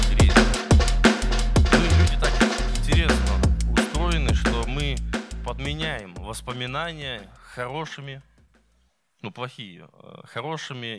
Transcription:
Already playing: sub bass E1
0.03 closed hi-hat
0.19 kick, closed hi-hat
0.29 snare
0.36 snare, closed hi-hat
0.54 snare, closed hi-hat
0.71 sub bass E1, kick, closed hi-hat
0.79 snare
0.88 closed hi-hat
1.05 snare, closed hi-hat
1.22 sub bass E1, closed hi-hat
1.31 snare
1.39 closed hi-hat
1.56 kick, closed hi-hat
1.65 snare
1.73 snare, closed hi-hat
1.83 snare
1.90 sub bass E2, snare, closed hi-hat
1.99 snare
2.06 sub bass E1, closed hi-hat
2.24 snare, closed hi-hat
2.33 snare
2.41 snare, closed hi-hat, open hi-hat
2.50 snare, closed hi-hat
2.58 sub bass E1, snare, closed hi-hat
2.68 open hi-hat
2.75 sub bass D1, closed hi-hat
2.92 sub bass B1, kick, closed hi-hat
3.09 snare, closed hi-hat
3.26 snare, closed hi-hat
3.43 sub bass A1, kick, closed hi-hat
3.61 closed hi-hat
3.78 snare, closed hi-hat
3.94 sub bass A1, closed hi-hat
4.12 closed hi-hat
4.29 kick, closed hi-hat
4.46 snare, closed hi-hat
4.63 sub bass E1, closed hi-hat
4.80 sub bass A1, closed hi-hat
4.97 closed hi-hat
5.14 snare, closed hi-hat
5.31 sub bass A1, closed hi-hat
5.48 closed hi-hat
5.65 kick, closed hi-hat
5.82 snare, closed hi-hat
5.99 closed hi-hat
6.16 sub bass A1, kick, closed hi-hat
6.33 closed hi-hat
6.50 snare, closed hi-hat
6.67 sub bass A1, closed hi-hat
6.84 closed hi-hat
7.01 kick, closed hi-hat
7.19 snare, closed hi-hat
7.35 sub bass E1, closed hi-hat
7.53 sub bass A1, closed hi-hat
7.70 closed hi-hat
7.87 snare, closed hi-hat
8.04 sub bass A1, closed hi-hat
8.13 snare
8.21 closed hi-hat
8.38 kick, snare, closed hi-hat
8.55 snare, closed hi-hat
8.72 sub bass B1, closed hi-hat

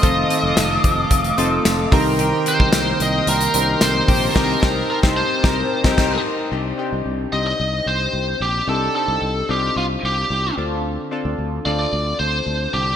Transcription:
Already playing: clean electric guitar A3 C4, synth keys C4 D#4 F4 C5, analog synth pad A4 D#5 F5, lead electric guitar D#5
0.02 fretless electric bass F1, clean electric guitar D#3 F4, synth keys C4 D#4 F4 A4, analog synth pad D6, kick, closed hi-hat
0.30 clean electric guitar C4, closed hi-hat
0.43 fretless electric bass F1
0.57 fretless electric bass F1, clean electric guitar A3, snare, closed hi-hat, tambourine
0.84 fretless electric bass F1, clean electric guitar C4, kick, closed hi-hat
1.11 fretless electric bass F1, clean electric guitar A3, kick, closed hi-hat
1.24 closed hi-hat
1.38 fretless electric bass F1, synth keys C4 D#4 F4 A4, clean electric guitar F4, closed hi-hat
1.65 fretless electric bass F1, clean electric guitar C4, snare, closed hi-hat, tambourine
1.91 fretless electric bass C2, synth keys C3 C4 D#4 G4 A#4, clean electric guitar D#3, analog synth pad A#4 G5 C6, kick, open hi-hat
2.19 clean electric guitar D#3 G4, closed hi-hat
2.46 clean electric guitar C4, lead electric guitar C5, closed hi-hat
2.60 fretless electric bass C2, kick
2.73 fretless electric bass C2, clean electric guitar A#3, snare, closed hi-hat, tambourine
3.00 fretless electric bass C2, clean electric guitar C4, lead electric guitar D#5, closed hi-hat
3.27 fretless electric bass C2, clean electric guitar A#3, lead electric guitar A#4, closed hi-hat
3.40 closed hi-hat
3.54 fretless electric bass C2, synth keys C4 D4 G4 A#4, clean electric guitar G4, closed hi-hat
3.61 synth keys D#4
3.81 fretless electric bass C2, clean electric guitar C4, lead electric guitar C5, snare, closed hi-hat, tambourine
4.08 fretless electric bass A#1, synth keys C3, clean electric guitar G4, analog synth pad A5, kick, open hi-hat
4.35 fretless electric bass C2, clean electric guitar D#3 G4, synth keys C4 D#4 G4 C5, lead electric guitar A#4, kick, snare, crash
4.62 fretless electric bass C2, synth keys C4 D#4 G4 C5, kick, snare
4.90 lead electric guitar A#4
5.02 fretless electric bass C2, synth keys C4 D#4 G4 C5, kick, snare
5.17 lead electric guitar C5
5.43 fretless electric bass C2, synth keys C4 D#4 G4 A#4, kick, snare
5.84 fretless electric bass C2, synth keys C4 D#4 G4 A#4, kick, snare
5.97 fretless electric bass C2, synth keys C4 D#4 G4 A#4, kick, snare, crash
6.51 fretless electric bass C2, synth keys C3 C4 D4 D#4 G4
6.78 synth keys C4 D4 D#4 G4
6.93 fretless electric bass C2
7.06 fretless electric bass C2
7.32 fretless electric bass C2, synth keys C4 D#4 G4, lead electric guitar D#5
7.47 lead electric guitar D#5
7.60 fretless electric bass C2
7.86 fretless electric bass C2, lead electric guitar C5
8.13 fretless electric bass C2
8.40 fretless electric bass A#1, lead electric guitar G4
8.67 fretless electric bass C2, synth keys C3 C4 D4 D#4 G4, lead electric guitar A4
8.95 synth keys C4 D4 D#4 G4, lead electric guitar A4
9.08 fretless electric bass C2
9.22 fretless electric bass C2
9.49 fretless electric bass C2, synth keys C4 D4 D#4 F4, lead electric guitar G4
9.76 fretless electric bass C2, lead electric guitar F4
10.03 fretless electric bass C2, lead electric guitar G4
10.30 fretless electric bass C2
10.57 fretless electric bass D2, synth keys D3 C4 D4 F4 A4
11.11 synth keys C4 D4 F4 A4
11.25 fretless electric bass D2
11.39 fretless electric bass D2
11.65 fretless electric bass D2, synth keys C4 D4 F4 A4, lead electric guitar D5
11.79 lead electric guitar D5
11.93 fretless electric bass D2
12.19 fretless electric bass D2, lead electric guitar C5
12.46 fretless electric bass D2
12.74 fretless electric bass C2, synth keys D3, lead electric guitar G4

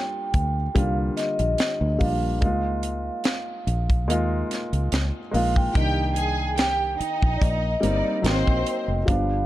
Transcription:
Already playing: grand piano G3 A#3 D4 F4, vibraphone G5
0.34 fingered electric bass D2, kick, closed hi-hat
0.75 fingered electric bass C2, grand piano D3 G3 A#3 F4, vibraphone F5, kick, closed hi-hat
1.17 vibraphone D#5, snare, closed hi-hat
1.39 fingered electric bass A#1, closed hi-hat
1.58 snare, closed hi-hat
1.81 fingered electric bass D2
1.99 fingered electric bass A#1, grand piano G3 A#3 D4 F4, vibraphone F5, kick, open hi-hat
2.41 fingered electric bass C#2, grand piano G#3 A#3 D#4 F4, kick, closed hi-hat
2.83 closed hi-hat
3.24 snare, closed hi-hat
3.67 fingered electric bass A#1, closed hi-hat
3.90 kick, closed hi-hat
4.08 fingered electric bass D#2, grand piano G#3 A#3 D#4 F4, closed hi-hat
4.51 snare, closed hi-hat
4.73 fingered electric bass C#2, closed hi-hat
4.92 fingered electric bass C#2, snare, closed hi-hat
5.31 fingered electric bass A#1, grand piano G#3 A#3 D#4, vibraphone F5, open hi-hat
5.36 grand piano F4
5.56 vibraphone G5, kick
5.73 fingered electric bass C2, grand piano D#3 A#3 D4 D#4, string section G4 G5, kick, closed hi-hat
6.16 string section G#4 G#5, closed hi-hat
6.57 string section G4 G5, vibraphone G5, snare, closed hi-hat
6.98 string section D#4 D#5, muted fingered electric bass stroke, closed hi-hat
7.22 fingered electric bass A#1, kick
7.36 vibraphone D5
7.41 fingered electric bass A#1, vibraphone D#5, kick, closed hi-hat
7.81 fingered electric bass G1, grand piano G3 A#3 C4 D#4, string section D#4 D5, closed hi-hat
8.22 fingered electric bass G#1, grand piano F#3 A#3 C4 D#4, string section C4 C5, closed hi-hat
8.26 snare
8.47 fingered electric bass A#1, kick
8.66 closed hi-hat
8.88 fingered electric bass F1
9.05 fingered electric bass G1, grand piano F3 G3 B3 D4, vibraphone F5, kick, closed hi-hat

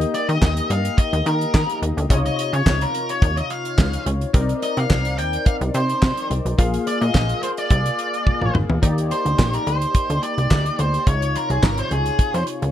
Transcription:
Already playing: analog polysynth A#3 D#4 G4 D#5
0.01 closed hi-hat
0.14 lead electric guitar D5, closed hi-hat
0.29 analog synth bass D#3, lead electric guitar D#5, closed hi-hat
0.42 analog synth bass D#2, kick, snare, clap
0.57 closed hi-hat
0.70 analog synth bass G2, lead electric guitar F5, closed hi-hat
0.85 closed hi-hat
0.98 lead electric guitar D#5, kick, closed hi-hat
1.13 analog synth bass D#2, closed hi-hat
1.26 analog synth bass D#3, lead electric guitar A#4, closed hi-hat
1.41 closed hi-hat
1.54 analog synth bass D#3, kick, snare, clap
1.69 closed hi-hat
1.82 analog synth bass D#2, closed hi-hat
1.97 analog synth bass D2, closed hi-hat
2.09 analog synth bass C#2, analog polysynth C3 D#4 F4 C#5, lead electric guitar D#5, kick, closed hi-hat
2.26 lead electric guitar D#5, closed hi-hat
2.39 closed hi-hat
2.53 analog synth bass C#3, lead electric guitar C#5, closed hi-hat
2.66 analog synth bass C#2, kick, snare, clap
2.81 lead electric guitar A#4, closed hi-hat
2.94 closed hi-hat
3.09 lead electric guitar C#5, closed hi-hat
3.22 analog synth bass D#2, kick, closed hi-hat
3.37 lead electric guitar D#5, closed hi-hat
3.50 lead electric guitar F5, closed hi-hat
3.65 closed hi-hat
3.78 analog synth bass C#2, kick, snare, clap
3.93 closed hi-hat
4.06 analog synth bass C#2, closed hi-hat
4.21 closed hi-hat
4.33 analog synth bass C2, analog polysynth C4 D4 A#4 D5, kick, closed hi-hat
4.40 analog polysynth D#4
4.49 closed hi-hat
4.62 lead electric guitar D#5, closed hi-hat
4.77 analog synth bass C3, lead electric guitar F5, closed hi-hat
4.90 analog synth bass C2, kick, snare, clap
5.05 closed hi-hat
5.18 analog synth bass D#2, lead electric guitar G5, closed hi-hat
5.33 closed hi-hat
5.46 lead electric guitar F5, kick, closed hi-hat
5.61 analog synth bass C2, closed hi-hat
5.74 analog synth bass C3, lead electric guitar C5, closed hi-hat
5.89 closed hi-hat
6.02 analog synth bass C3, kick, snare, clap
6.17 closed hi-hat
6.30 analog synth bass C2, closed hi-hat
6.45 analog synth bass B1, closed hi-hat
6.58 analog synth bass A#1, analog polysynth A#3 F4 G#4 F5, kick, closed hi-hat
6.74 closed hi-hat
6.87 lead electric guitar D5, closed hi-hat
7.01 analog synth bass A#2, lead electric guitar D#5, closed hi-hat
7.15 analog synth bass A#1, kick, snare, clap
7.29 closed hi-hat
7.43 lead electric guitar C5, closed hi-hat
7.57 lead electric guitar D5, closed hi-hat
7.70 analog synth bass C2, kick, closed hi-hat
7.86 closed hi-hat
7.99 closed hi-hat
8.14 closed hi-hat
8.27 kick, high tom
8.41 analog synth bass A#1, mid tom
8.55 analog synth bass G#1, mid tom
8.70 analog synth bass E2, floor tom
8.82 analog synth bass D#2, analog polysynth A#3 D#4 G4 D5, kick, closed hi-hat
8.98 closed hi-hat
9.11 lead electric guitar C5, closed hi-hat
9.25 analog synth bass D2, closed hi-hat
9.39 analog synth bass A#1, kick, snare, clap
9.53 lead electric guitar A#4, closed hi-hat
9.67 analog synth bass D2, lead electric guitar C5, closed hi-hat
9.82 closed hi-hat
9.94 kick, closed hi-hat
10.10 analog synth bass D2, closed hi-hat
10.23 lead electric guitar D5, closed hi-hat
10.38 analog synth bass C2, closed hi-hat
10.51 analog synth bass D2, kick, snare, clap
10.66 closed hi-hat
10.79 analog synth bass D2, lead electric guitar C5, closed hi-hat
10.94 closed hi-hat
11.06 analog synth bass C#2, analog polysynth C3 D#4 F4 C#5, lead electric guitar C#5, kick, closed hi-hat
11.22 closed hi-hat
11.35 lead electric guitar A#4, closed hi-hat
11.50 analog synth bass C2, lead electric guitar G#4, closed hi-hat
11.63 analog synth bass G#1, lead electric guitar A#4, kick, snare, clap
11.78 lead electric guitar C5, closed hi-hat
11.91 analog synth bass C#2, lead electric guitar G#4, closed hi-hat
12.06 closed hi-hat
12.19 kick, closed hi-hat
12.34 analog synth bass F2, lead electric guitar C5, closed hi-hat
12.47 closed hi-hat
12.62 analog synth bass C#2, closed hi-hat

